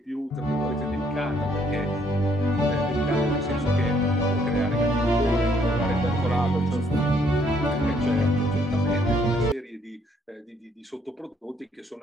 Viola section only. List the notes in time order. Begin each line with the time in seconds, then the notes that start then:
0.41 D4
0.60 D4
0.77 D4
0.96 D4
1.14 D4
1.31 D4
1.48 D4
1.67 D4
1.85 D4
2.04 D4
2.21 D4
2.39 B3 D4
2.58 D4
2.94 F#4
3.11 E4
3.30 D4
3.48 C#4
3.65 B3
4.53 B3
4.72 D4
5.07 F4
5.25 E4
5.62 D4
5.79 C#4
6.72 B3
6.89 D4
7.26 F#4
7.44 E4
7.62 D4
7.80 C#4
7.98 B3
8.87 D4
9.05 F4
9.41 A4